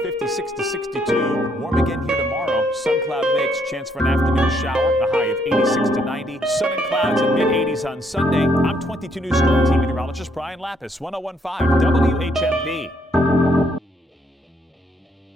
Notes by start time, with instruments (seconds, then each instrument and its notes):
Already playing: hollow-body jazz guitar A#4
0.21 hollow-body jazz guitar G#4
0.59 hollow-body jazz guitar G4
0.95 hollow-body jazz guitar G#4
1.07 tonewheel organ A#2 G#3 C4 D4 G4, hollow-body jazz guitar A#4
1.72 tonewheel organ D#2 A#2 C4 C#4 F4 G4
2.09 hollow-body jazz guitar C#5
2.48 hollow-body jazz guitar C5
2.86 hollow-body jazz guitar A#4
3.23 hollow-body jazz guitar C5
3.38 hollow-body jazz guitar C#5
3.99 tonewheel organ D#2 A#2 C4 C#4 F4 G4
4.38 hollow-body jazz guitar D5
4.75 hollow-body jazz guitar C5
5.13 hollow-body jazz guitar A#4
5.51 tonewheel organ A#2 G#3 C4 D4 G4, hollow-body jazz guitar C5
5.67 hollow-body jazz guitar D5
6.42 hollow-body jazz guitar D#5
6.64 hollow-body jazz guitar C#5
6.78 hollow-body jazz guitar D5
6.92 hollow-body jazz guitar D#5
7.03 tonewheel organ A#2 G#3 C4 D4 G4, hollow-body jazz guitar D5
7.17 hollow-body jazz guitar C5
7.40 hollow-body jazz guitar A4
8.17 tonewheel organ F2 C3 A3 D4 D#4 G4
9.30 tonewheel organ D#2 A#2 C4 C#4 F4 G4, hollow-body jazz guitar C#5
9.47 hollow-body jazz guitar C5
11.59 tonewheel organ D#2 A#2 C4 C#4 F4 G4
12.36 hollow-body jazz guitar D#5
12.52 hollow-body jazz guitar D5
13.14 tonewheel organ F2 C3 A3 D4 D#4 G4